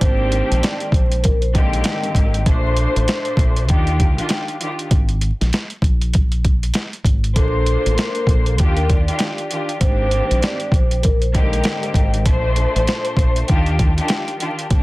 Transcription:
0.00 G#1 G#2 D#3 A#3 C4 D4 G4 C5, kick, closed hi-hat
0.32 closed hi-hat
0.51 A#1, closed hi-hat
0.62 D5, snare, closed hi-hat
0.80 closed hi-hat
0.92 A#1 C5, kick, closed hi-hat
1.12 closed hi-hat
1.23 A#4, kick, closed hi-hat
1.41 C5, closed hi-hat
1.54 G#2 D3 D#3 A#3 C4 G4 D#5, kick, closed hi-hat
1.73 closed hi-hat
1.84 snare, closed hi-hat
2.03 closed hi-hat
2.15 G#1, kick, closed hi-hat
2.34 closed hi-hat
2.46 A#1 A#2 A3 D4 C5, kick, closed hi-hat
2.77 closed hi-hat
2.96 A1, closed hi-hat
3.08 snare, closed hi-hat
3.25 closed hi-hat
3.37 A#1, kick, closed hi-hat
3.56 closed hi-hat
3.69 D#2 D#3 D4 F4 G4, kick, closed hi-hat
3.87 closed hi-hat
4.00 kick, closed hi-hat
4.17 D#3 D4 F4 G4, closed hi-hat
4.29 snare, closed hi-hat
4.48 closed hi-hat
4.61 D#3 D4 F4 G4, closed hi-hat
4.79 closed hi-hat
4.91 G#1, kick, closed hi-hat
5.09 closed hi-hat
5.21 closed hi-hat
5.41 A#1, snare, closed hi-hat
5.53 snare, closed hi-hat
5.70 closed hi-hat
5.82 A#1, kick, closed hi-hat
6.01 closed hi-hat
6.13 kick, closed hi-hat
6.32 closed hi-hat
6.45 kick, closed hi-hat
6.63 closed hi-hat
6.74 snare, closed hi-hat
6.93 closed hi-hat
7.05 G#1, kick, closed hi-hat
7.24 closed hi-hat
7.36 A#1 A#2 A#3 D4 A4 C5, kick, closed hi-hat
7.66 closed hi-hat
7.86 A1, closed hi-hat
7.98 A#4, snare, closed hi-hat
8.15 closed hi-hat
8.27 A#1 A4, kick, closed hi-hat
8.46 closed hi-hat
8.58 D#2 D#3 D4 F4 G4, kick, closed hi-hat
8.76 A#4, closed hi-hat
8.90 D5, kick, closed hi-hat
9.07 D#3 D4 F4 G4, closed hi-hat
9.19 snare, closed hi-hat
9.38 closed hi-hat
9.50 D#3 D4 F4 G4, closed hi-hat
9.69 closed hi-hat
9.80 G#1 G#2 D#3 A#3 C4 D4 G4 C5, kick, closed hi-hat
10.11 closed hi-hat
10.31 A#1, closed hi-hat
10.42 D5, snare, closed hi-hat
10.60 closed hi-hat
10.72 A#1 C5, kick, closed hi-hat
10.91 closed hi-hat
11.03 A#4, kick, closed hi-hat
11.21 C5, closed hi-hat
11.34 G#2 D3 D#3 A#3 C4 G4 D#5, kick, closed hi-hat
11.53 closed hi-hat
11.64 snare, closed hi-hat
11.83 closed hi-hat
11.94 G#1, kick, closed hi-hat
12.14 closed hi-hat
12.25 A#1 A#2 A3 D4 C5, kick, closed hi-hat
12.56 closed hi-hat
12.76 A1, closed hi-hat
12.87 snare, closed hi-hat
13.05 closed hi-hat
13.17 A#1, kick, closed hi-hat
13.36 closed hi-hat
13.48 D#2 D#3 D4 F4 G4, kick, closed hi-hat
13.66 closed hi-hat
13.79 kick, closed hi-hat
13.97 D#3 D4 F4 G4, closed hi-hat
14.08 snare, closed hi-hat
14.28 closed hi-hat
14.40 D#3 D4 F4 G4, closed hi-hat
14.59 closed hi-hat
14.69 G#1 G#2 D#3 A#3 C4 D4 G4, kick, closed hi-hat

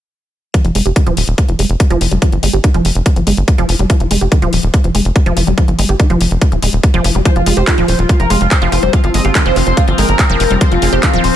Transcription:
0.54 F3, kick, closed hi-hat
0.65 F1 F3, closed hi-hat
0.75 F1 G#3, open hi-hat
0.86 F1 G4, closed hi-hat
0.96 D#3, kick, closed hi-hat
1.07 D#1 F3, closed hi-hat
1.17 D#1, open hi-hat
1.28 D#1, closed hi-hat
1.38 kick, closed hi-hat
1.48 F1 F3, closed hi-hat
1.59 F1 G#3, open hi-hat
1.69 F1, closed hi-hat
1.80 kick, closed hi-hat
1.90 F1 F3, closed hi-hat
2.01 F1 F3, open hi-hat
2.11 F1 G3, closed hi-hat
2.22 F3, kick, closed hi-hat
2.32 G1 F3, closed hi-hat
2.43 G1 G#3, open hi-hat
2.53 G1 G4, closed hi-hat
2.64 D#3, kick, closed hi-hat
2.74 F1 F3, closed hi-hat
2.85 F1, open hi-hat
2.95 F1, closed hi-hat
3.06 kick, closed hi-hat
3.16 G1 F3, closed hi-hat
3.27 G1 G#3, open hi-hat
3.37 G1, closed hi-hat
3.48 kick, closed hi-hat
3.58 F1 F3, closed hi-hat
3.69 F1 F3, open hi-hat
3.79 F1 G3, closed hi-hat
3.90 F3, kick, closed hi-hat
4.00 F1 F3, closed hi-hat
4.11 F1 G#3, open hi-hat
4.21 F1 G4, closed hi-hat
4.32 D#3, kick, closed hi-hat
4.42 D#1 F3, closed hi-hat
4.53 D#1, open hi-hat
4.63 D#1, closed hi-hat
4.74 kick, closed hi-hat
4.84 F1 F3, closed hi-hat
4.95 F1 G#3, open hi-hat
5.05 F1, closed hi-hat
5.16 kick, closed hi-hat
5.26 F1 F3, closed hi-hat
5.37 F1 F3, open hi-hat
5.47 F1 G3, closed hi-hat
5.58 F3, kick, closed hi-hat
5.68 G1 F3, closed hi-hat
5.79 G1 G#3, open hi-hat
5.89 G1 G4, closed hi-hat
6.00 D#3, kick, closed hi-hat
6.10 F1 F3, closed hi-hat
6.21 F1, open hi-hat
6.31 F1, closed hi-hat
6.42 kick, closed hi-hat
6.52 D#1 F3, closed hi-hat
6.62 D#1 G#3, open hi-hat
6.73 D#1, closed hi-hat
6.83 kick, closed hi-hat
6.94 F1 F3, closed hi-hat
7.04 F1 F3, open hi-hat
7.15 F1 G3, closed hi-hat
7.25 F3 C4 C5, kick, closed hi-hat
7.36 F1 F3 F4, closed hi-hat
7.46 F1 G#3 F4, open hi-hat
7.57 F1 G4 C5, closed hi-hat
7.67 D#3 F4, kick, clap, closed hi-hat
7.78 D#1 F3 F4, closed hi-hat
7.88 D#1 C5, open hi-hat
7.99 D#1 F4, closed hi-hat
8.09 F4, kick, closed hi-hat
8.20 F1 F3 A#4, closed hi-hat
8.30 F1 G#3 F4, open hi-hat
8.41 F1 F4, closed hi-hat
8.51 C5, kick, clap, closed hi-hat
8.62 F1 F3 F4, closed hi-hat
8.72 F1 F3 F4, open hi-hat
8.83 F1 G3 C5, closed hi-hat
8.93 F3 F4, kick, closed hi-hat
9.04 G1 F3 F4, closed hi-hat
9.14 G1 G#3 D#5, open hi-hat
9.25 G1 F4 G4, closed hi-hat
9.35 D#3 F4, kick, clap, closed hi-hat
9.46 F1 F3 C5, closed hi-hat
9.56 F1 F4, clap, open hi-hat
9.67 F1 C5, closed hi-hat
9.77 F4, kick, closed hi-hat
9.88 G1 F3 F4, closed hi-hat
9.98 G1 G#3 A#4, open hi-hat
10.09 G1, closed hi-hat
10.19 kick, clap, closed hi-hat
10.30 F1 F3, closed hi-hat
10.40 F1 F3, open hi-hat
10.51 F1 G3, closed hi-hat
10.61 F3 C5, kick, closed hi-hat
10.72 F1 F3 F4, closed hi-hat
10.82 F1 G#3 F4, open hi-hat
10.93 F1 G4 C5, closed hi-hat
11.03 D#3 F4, kick, clap, closed hi-hat
11.14 D#1 F3 F4, closed hi-hat
11.24 D#1 C5, open hi-hat

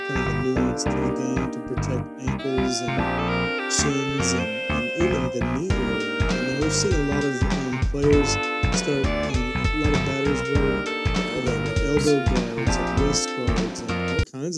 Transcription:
Already playing: B3 D4 F4 G4 A4
0.15 B1
0.25 G1
0.56 B1 B3 D4 F4 A4
0.85 C2 A#3 D4 D#4 G4
1.36 A#1
1.66 muted slap bass stroke
1.77 G1
2.27 C2
2.39 F4
2.57 C2
2.88 C3
2.97 A#1 C4 D4 F4 G4 A5
3.19 A4
3.29 A#4
3.59 G4
3.78 D2
3.89 A4
4.09 muted slap bass stroke
4.19 F2 A#4
4.39 C5
4.69 D2
5.00 D2
5.10 A#1
5.41 A#1
5.70 C2 A#3 D4 D#4 G4 A#4, kick, closed hi-hat
6.00 closed hi-hat
6.20 A#1, kick, closed hi-hat
6.30 C5, snare, clap, closed hi-hat
6.51 muted slap bass stroke
6.61 G1 A#4, closed hi-hat
6.80 closed hi-hat
6.91 G4, kick, closed hi-hat
7.11 C2
7.21 closed hi-hat
7.41 C2, kick, closed hi-hat
7.51 snare, clap, closed hi-hat
7.72 C3
7.82 kick, closed hi-hat
8.02 F1, closed hi-hat
8.12 B3 D4 F4 G4 A4, kick, closed hi-hat
8.21 A5
8.43 closed hi-hat
8.63 B1, kick, closed hi-hat
8.73 B4, snare, clap, closed hi-hat
8.94 muted slap bass stroke
9.04 D2 D5, kick, closed hi-hat
9.23 closed hi-hat
9.30 G#4, closed hi-hat
9.34 A4, kick
9.55 B1
9.64 A4, kick, closed hi-hat
9.84 B1, kick, closed hi-hat
9.95 G1, snare, clap, closed hi-hat
10.25 B1 A#4, closed hi-hat
10.45 closed hi-hat
10.54 C2 A#3 D4 D#4 G4, kick, closed hi-hat
10.86 A4, closed hi-hat
11.05 A#1, kick, closed hi-hat
11.16 snare, clap, closed hi-hat
11.36 muted slap bass stroke
11.46 G1 A#4, closed hi-hat
11.66 closed hi-hat
11.76 kick, closed hi-hat
11.96 C2
12.07 F4, closed hi-hat
12.26 C2, kick, closed hi-hat
12.36 snare, clap, closed hi-hat
12.57 C3
12.66 A#1 C4 D4 F4 G4 A5, kick, closed hi-hat
12.87 closed hi-hat
12.97 A4, kick, closed hi-hat
13.28 closed hi-hat
13.47 D2, kick, closed hi-hat
13.57 snare, clap, closed hi-hat
13.78 muted slap bass stroke
13.88 F2 A#4, closed hi-hat
14.08 closed hi-hat
14.19 kick, closed hi-hat

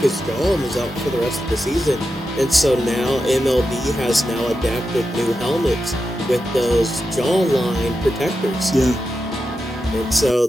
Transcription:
Already playing: G2 E3 D4 G4 C5
0.17 G1 G2 E3 D4 G4 A#4, open hi-hat
0.43 G1 G2 D3 D4 G4 A#4, kick, open hi-hat
0.69 G1 G2 D3, open hi-hat
0.96 G1 G2 E3, snare, open hi-hat
1.21 G1 G2 E3, open hi-hat
1.36 snare
1.47 G1 G2 D3, kick, open hi-hat
1.73 G1 G2 D3 D4 G4 A#4, kick, open hi-hat
2.00 G1 G2 E3, snare, open hi-hat
2.26 C2 G2 E3 D4 G4 C5, open hi-hat
2.53 D1 D2 A2 D4 F4 A4, kick, open hi-hat
2.79 C2 D2 A2, open hi-hat
3.04 D1 D2 B2, snare, open hi-hat
3.30 D1 D2 B2, open hi-hat
3.57 A1 D2 A2, kick, open hi-hat
3.82 D1 D2 A2 D4 F4 C5, kick, open hi-hat
4.09 D2 B2, snare, open hi-hat
4.35 C2 D2 B2 D4 F4 G4, open hi-hat
4.60 A#1 A#2 F3 D4 G#4 C5, kick, open hi-hat
4.88 A#1 A#2 F3, open hi-hat
5.14 A#1 A#2 G3, snare, open hi-hat
5.40 A#1 A#2 G3, open hi-hat
5.54 snare
5.66 A#1 A#2 F3, kick, open hi-hat
5.92 A#1 A#2 F3 D4 G#4 D5, kick, open hi-hat
6.18 A#1 A#2 G3, snare, open hi-hat
6.44 G#1 A#2 G3 D4 G#4 D5, open hi-hat
6.70 A1 A2 E3 C#4 G4 C5, kick, open hi-hat
6.96 G1 A2 E3, open hi-hat
7.22 A1 A2 F#3, snare, open hi-hat
7.49 A1 A2 F#3, open hi-hat
7.62 snare
7.75 E1 A2 E3, kick, open hi-hat
8.01 A1 A2 E3 C#4 G4 C5, kick, open hi-hat
8.28 A2 F#3, snare, open hi-hat
8.53 C#2 A2 F#3 C#4 G4 C5, open hi-hat
8.79 D1 D2 A2 D4 F4 A4, kick, open hi-hat
9.05 D1 D2 A2, open hi-hat
9.31 D1 D2 B2, snare, open hi-hat
9.57 D1 D2 B2, open hi-hat
9.84 D1 D2 A2, kick, open hi-hat
10.10 D1 D2 A2 D4 F4 A4, kick, open hi-hat

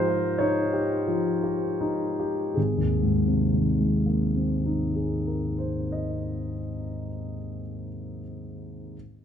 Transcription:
Already playing: G#2 F3 D#4 G4 A#4 C5 D#5
0.08 G4
0.38 D#4 C#5
0.73 G4
1.07 F3
1.43 G4
1.81 D#4
2.19 G4
2.54 G#1 G#4
2.77 D#2
3.02 G#2
3.27 C3
3.54 D#3
3.79 G#3
4.06 A#3
4.36 C4
4.66 D#4
4.96 G#4
5.27 A#4
5.58 C5
5.92 D#5

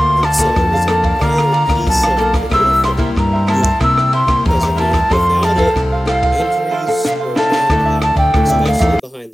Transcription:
Already playing: D2 D3 A#3 F4 D5 F5 A#5 C6
0.22 A4 D5 F5 A5 A#5, cross-stick, ride
0.38 A#3 F4 A4 D5 F5 A#5, kick, ride
0.56 F2 D3, kick, cross-stick, ride
0.72 D5 F5 A#5
0.86 A#3 F4 A4 D5 F5 A#5, cross-stick, ride
1.03 D5 F5 A#5, kick, ride
1.21 D3 A#3 F4 D5 F5 A#5, kick, cross-stick, ride
1.38 cross-stick
1.52 A4 D5 F5 A#5, ride
1.67 D2 A#3 F4 D5 F5 A#5, kick, cross-stick, ride
1.86 B1 D3 A5, kick, ride
2.03 D5 F5 A#5, cross-stick
2.17 A#3 F4 A4 D5 F5 A#5, ride
2.34 D5 F5 A#5, kick, cross-stick, ride
2.50 C2 C3 G3 A#3 E4 A#4 C5 E6, kick, cross-stick, ride
2.54 E5
2.83 E4 A#4 C5 E5 C6, cross-stick, ride
2.97 G3 A#3 E4 A#4 C5 E5, kick, ride
3.15 G2 A#5, kick, cross-stick, ride
3.33 A#4 C5 E5
3.47 G3 A#3 E4 A#4 C5 E5 A5, cross-stick, ride
3.62 A#4 C5 E5, kick, ride
3.80 C3 G3 A#3 E4 A#4 C5 E5 E6, kick, cross-stick, ride
3.98 cross-stick
4.12 E4 A#4 C5 E5 C6, ride
4.27 C2 G3 A#3 E4 A#4 C5 E5, kick, cross-stick, ride
4.45 E2 G2 A#5, kick, ride
4.61 A#4 C5 E5, cross-stick
4.76 G3 A#3 E4 A#4 C5 E5 A5, ride
4.91 A#4 C5 E5, kick, cross-stick, ride
5.10 F2 F3 C4 A4 C5 F5 C6, kick, cross-stick, ride
5.41 E4 A4 C5 F5 A5, cross-stick, ride
5.57 C4 E4 A4 C5 F5, kick, ride
5.75 C2 C3, kick, cross-stick, ride
5.92 A4 C5 F5
6.05 C4 E4 A4 C5 F5, cross-stick, ride
6.09 F5
6.23 A4 C5 F5, kick, ride
6.39 F3 C4 A4 C5 F5
6.71 E4 A4 C5 F5
6.87 C4 A4 C5 F5
7.05 C3 F5, snare
7.20 A4 C5 F5
7.35 C4 E4 A4 C5 F5 A5, snare
7.51 A4 C5 F5, snare
7.69 D2 D3 A3 D4 E4 A4 D5 E5, kick, cross-stick, ride
7.85 A4 D5 E5
8.02 A5, cross-stick, ride
8.15 D2 A4 D5 E5 G5, kick, ride
8.34 D2 A2 A3 D4 E4 A4 D5 E5, kick, cross-stick, ride
8.50 A4 D5 E5
8.66 F5, cross-stick, ride
8.79 E2 C4 D#4 A4 D5 E5, kick, ride
8.97 F4

